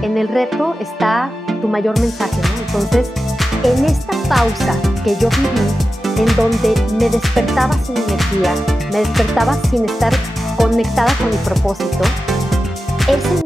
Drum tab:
CC |----------------|x---------------|----------------|----------------|
HH |----------------|x-o-x-o-x-o-x-o-|x-o-x-o-x-o-x-o-|x-o-x-o-x-o-x-o-|
SH |----------------|xxxxxxxxxxxxxxxx|xxxxxxxxxxxxxxxx|xxxxxxxxxxxxxxxx|
CP |----------------|----x-------x---|----x-------x---|----x-------x---|
BD |----------------|o---o---o---o---|o---o---o---o---|o---o---o---o---|

CC |----------------|----------------|----------------|
HH |x-o-x-o-x-o-x-o-|x-o-x-o-x-o-x-o-|x-o-x-o-x-o-x-o-|
SH |xxxxxxxxxxxxxxxx|xxxxxxxxxxxxxxxx|xxxxxxxxxxxxxxxx|
CP |----x-------x---|----x-------x---|----x-------x---|
BD |o---o---o---o---|o---o---o---o---|o---o---o---o---|